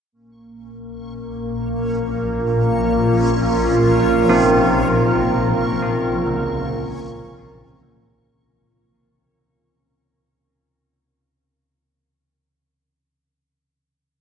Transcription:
0.12 8.44 A#1 medium
0.12 8.44 A#2 medium
0.12 8.33 A#3 medium
0.12 8.35 C#4 medium
0.12 8.36 C#6 medium
2.03 8.34 F4 medium
2.91 8.34 A#4 medium
4.29 10.47 C4 medium
6.26 12.46 C#3 soft

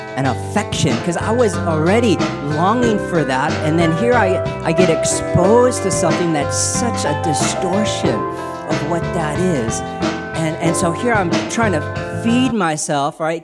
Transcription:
0.00 0.17 F1 medium
0.00 0.27 F3 medium
0.00 0.55 A3 medium
0.00 0.30 E4 medium
0.00 0.59 G4 medium
0.07 closed hi-hat soft
0.24 0.62 G1 medium
0.24 2.84 G2 medium
0.24 closed hi-hat medium
0.42 closed hi-hat soft
0.56 1.20 A3 medium
0.56 closed hi-hat medium
0.72 0.98 A1 medium
0.72 kick medium
0.72 closed hi-hat soft
0.88 1.52 F3 medium
0.88 snare medium
0.88 closed hi-hat medium
1.05 closed hi-hat soft
1.20 1.47 G1 medium
1.20 2.49 A3 medium
1.20 kick medium
1.20 closed hi-hat medium
1.39 closed hi-hat medium
1.53 1.80 G2 loud
1.53 2.18 F3 medium
1.53 kick medium
1.53 closed hi-hat medium
1.70 closed hi-hat soft
1.86 2.12 G1 medium
1.86 3.20 C4 medium
1.86 closed hi-hat medium
2.03 closed hi-hat soft
2.18 2.44 C2 medium
2.18 2.90 F3 medium
2.18 snare medium
2.18 closed hi-hat medium
2.50 2.77 A1 medium
2.50 2.90 A3 medium
2.50 closed hi-hat medium
2.66 closed hi-hat soft
2.80 3.36 C2 medium
2.80 5.06 D4 medium
2.80 5.07 E4 medium
2.80 5.07 G4 medium
2.80 3.77 C5 medium
2.80 kick medium
2.80 closed hi-hat medium
2.99 closed hi-hat soft
3.14 3.80 B3 medium
3.14 closed hi-hat medium
3.31 closed hi-hat soft
3.48 3.75 G1 medium
3.48 4.14 G3 medium
3.48 snare medium
3.48 closed hi-hat medium
3.80 4.07 B1 medium
3.80 5.10 B3 medium
3.80 4.15 D5 medium
3.80 kick medium
3.80 closed hi-hat medium
3.96 closed hi-hat soft
4.12 4.40 G1 medium
4.12 4.79 G3 medium
4.12 4.77 E5 medium
4.12 kick medium
4.12 closed hi-hat medium
4.29 closed hi-hat soft
4.45 4.72 C2 medium
4.45 5.51 E4 medium
4.45 kick medium
4.45 closed hi-hat medium
4.62 closed hi-hat soft
4.78 5.05 C2 medium
4.78 5.43 G3 medium
4.78 5.40 E5 medium
4.78 snare medium
4.78 closed hi-hat medium
4.94 closed hi-hat soft
5.10 5.38 F1 medium
5.10 5.51 B3 medium
5.10 5.40 D4 soft
5.10 5.44 E4 soft
5.10 5.44 G4 soft
5.10 5.45 B4 soft
5.10 closed hi-hat medium
5.27 closed hi-hat soft
5.41 5.83 G1 medium
5.41 8.04 G3 medium
5.41 8.00 D4 medium
5.41 8.00 F4 medium
5.41 8.01 A4 medium
5.41 6.05 D5 medium
5.41 closed hi-hat medium
5.46 8.02 C5 medium
5.61 closed hi-hat soft
5.76 6.42 F4 medium
5.76 closed hi-hat medium
5.93 6.19 A1 medium
5.93 kick medium
5.93 closed hi-hat soft
6.09 6.75 C4 medium
6.09 7.35 C5 medium
6.09 snare medium
6.09 closed hi-hat medium
6.41 6.67 G1 medium
6.41 7.72 F4 medium
6.41 kick medium
6.41 closed hi-hat medium
6.58 closed hi-hat soft
6.73 7.01 G2 medium
6.73 7.39 C4 medium
6.73 kick medium
6.73 closed hi-hat medium
6.93 snare soft
7.06 7.33 G1 medium
7.06 9.68 A4 medium
7.06 7.22 A5 medium
7.06 closed hi-hat medium
7.23 7.39 G5 medium
7.23 closed hi-hat soft
7.39 7.66 C2 medium
7.39 8.70 C4 medium
7.39 7.55 F5 medium
7.39 snare medium
7.39 closed hi-hat medium
7.55 7.71 E5 medium
7.55 closed hi-hat soft
7.72 7.99 A1 medium
7.72 8.38 F4 medium
7.72 8.03 D5 medium
7.72 closed hi-hat medium
7.88 closed hi-hat soft
8.02 8.57 F1 medium
8.02 10.69 F3 medium
8.02 10.61 E4 medium
8.02 10.61 G4 medium
8.02 10.62 A4 medium
8.02 kick loud
8.02 closed hi-hat medium
8.08 10.63 C5 medium
8.37 9.02 E4 medium
8.37 closed hi-hat medium
8.54 closed hi-hat soft
8.70 8.96 C2 medium
8.70 9.35 A3 medium
8.70 snare medium
8.70 closed hi-hat medium
8.86 closed hi-hat soft
9.02 9.28 D2 medium
9.02 10.33 E4 medium
9.02 kick medium
9.02 closed hi-hat medium
9.19 closed hi-hat medium
9.35 9.62 C2 loud
9.35 10.00 A3 medium
9.35 kick medium
9.35 closed hi-hat medium
9.54 snare soft
9.68 9.94 F2 medium
9.68 11.02 G4 medium
9.68 kick medium
9.68 closed hi-hat medium
9.86 closed hi-hat soft
10.00 10.27 F2 medium
10.00 10.99 A3 medium
10.00 snare loud
10.00 closed hi-hat medium
10.32 10.59 F1 medium
10.32 10.73 E4 medium
10.32 closed hi-hat medium
10.50 closed hi-hat soft
10.62 11.05 G1 medium
10.62 12.53 G2 medium
10.62 12.53 D4 medium
10.62 12.53 F4 medium
10.62 12.53 A4 medium
10.66 12.53 C5 medium
10.66 closed hi-hat medium
10.99 11.62 A3 medium
10.99 closed hi-hat medium
11.14 11.41 A1 medium
11.14 kick medium
11.14 closed hi-hat soft
11.30 11.94 F3 medium
11.30 snare medium
11.30 closed hi-hat medium
11.63 11.89 G1 medium
11.63 12.53 A3 medium
11.63 kick medium
11.63 closed hi-hat medium
11.81 closed hi-hat soft
11.95 12.53 F3 medium
11.95 kick medium
11.95 closed hi-hat medium
12.13 12.26 A1 medium
12.28 12.42 A1 medium
12.28 12.53 C4 medium
12.28 closed hi-hat medium
12.45 12.53 D2 medium
12.45 closed hi-hat soft

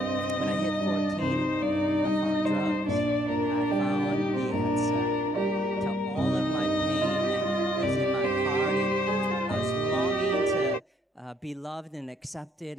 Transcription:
0.00 1.17 C2 medium
0.00 0.63 G2 soft
0.00 0.60 C4 medium
0.00 1.20 D#5 medium
0.40 0.76 G3 soft
0.40 0.76 D#4 soft
0.40 0.77 D#5 soft
0.58 0.79 D#4 medium
0.78 1.46 G3 soft
0.78 1.20 D4 medium
1.20 2.83 C2 soft
1.20 2.83 D#4 medium
1.20 1.64 C5 medium
1.62 2.28 G2 soft
1.62 2.06 D5 medium
2.04 2.41 G3 soft
2.04 2.41 D#4 soft
2.04 2.41 D#5 soft
2.04 2.47 D#5 medium
2.45 2.86 G3 soft
2.45 2.86 C5 medium
2.86 4.48 A#1 medium
2.86 4.13 D4 medium
2.86 3.28 D5 medium
3.28 3.94 A#2 soft
3.28 3.72 A#4 medium
3.70 4.07 G3 soft
3.70 4.51 G4 medium
3.70 4.07 G4 soft
3.70 4.07 D5 soft
4.11 4.77 G3 soft
4.11 4.35 D#4 medium
4.34 4.53 C4 medium
4.51 6.14 A#1 medium
4.51 5.37 D4 medium
4.51 5.33 A#4 medium
4.95 5.60 A#2 soft
5.35 5.72 G3 soft
5.35 5.72 G4 soft
5.35 5.76 G4 medium
5.35 6.16 A#4 medium
5.35 5.72 D5 soft
5.77 6.18 G3 soft
6.17 7.78 C2 medium
6.17 7.02 D#4 medium
6.17 7.84 D#5 medium
6.59 7.24 G2 soft
7.01 7.37 G3 soft
7.01 7.38 D#4 soft
7.01 7.24 F4 medium
7.01 7.38 D#5 soft
7.23 7.43 G4 medium
7.41 8.07 G3 soft
7.41 7.84 F4 medium
7.82 9.46 C2 medium
7.82 9.08 G4 loud
7.82 8.25 D5 medium
8.23 8.90 G2 soft
8.23 9.49 C5 medium
8.65 9.03 G3 soft
8.65 9.03 D#4 soft
8.65 9.04 D5 soft
9.07 9.50 G3 soft
9.07 9.32 G#4 medium
9.31 9.53 F4 medium
9.50 10.81 A#1 medium
9.50 10.81 G4 loud
9.50 10.35 D#5 medium
9.91 10.58 F2 soft
10.32 10.70 A#3 soft
10.32 10.70 D#4 soft
10.32 10.70 F4 soft
10.32 10.75 D5 medium
10.74 10.81 A#3 soft
10.74 10.81 C5 medium

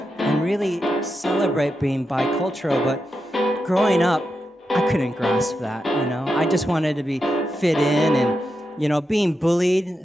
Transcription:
0.19 0.32 F3 medium
0.19 0.32 A3 medium
0.19 0.33 C4 medium
0.19 0.33 E4 medium
0.62 muted clean electric guitar stroke soft
0.82 0.95 E3 medium
0.82 0.95 G#3 medium
0.82 0.96 D4 medium
0.82 0.96 F4 medium
1.03 muted clean electric guitar stroke soft
1.24 1.48 E3 medium
1.24 1.48 G#3 medium
1.24 1.48 D4 medium
1.24 1.48 F4 medium
1.65 muted clean electric guitar stroke medium
2.18 2.35 E3 medium
2.18 2.35 G#3 medium
2.18 2.35 D4 medium
2.18 2.35 F4 medium
2.49 muted clean electric guitar stroke soft
2.70 2.84 E3 medium
2.70 2.84 G#3 medium
2.70 2.85 D4 medium
2.70 2.85 F4 loud
3.13 muted clean electric guitar stroke soft
3.34 3.47 A3 medium
3.34 3.48 C4 medium
3.34 3.48 G4 medium
3.34 3.48 B4 medium
3.56 muted clean electric guitar stroke soft
3.76 4.01 A3 medium
3.76 4.01 C4 medium
3.76 4.01 G4 medium
3.76 4.00 B4 medium
4.17 muted clean electric guitar stroke soft
4.70 4.88 A3 medium
4.70 4.87 C4 medium
4.70 4.87 G4 medium
4.70 4.87 B4 medium
5.01 muted clean electric guitar stroke soft
5.22 5.36 A3 medium
5.22 5.37 C4 medium
5.22 5.37 G4 medium
5.22 5.37 B4 medium
5.64 muted clean electric guitar stroke soft
5.85 5.99 E3 medium
5.85 5.99 G#3 medium
5.85 6.00 D4 medium
5.85 6.00 F4 medium
6.06 muted clean electric guitar stroke soft
6.27 6.53 E3 medium
6.27 6.52 G#3 medium
6.27 6.52 D4 medium
6.27 6.52 F4 medium
6.69 muted clean electric guitar stroke soft
7.22 7.40 E3 medium
7.22 7.39 G#3 medium
7.22 7.39 D4 medium
7.22 7.39 F4 medium
7.53 muted clean electric guitar stroke soft
7.74 7.88 E3 medium
7.74 7.89 G#3 medium
7.74 7.89 D4 medium
7.74 7.89 F4 medium
7.95 8.30 A3 medium
7.95 8.30 C4 medium
7.95 8.30 G4 medium
7.95 8.30 B4 medium

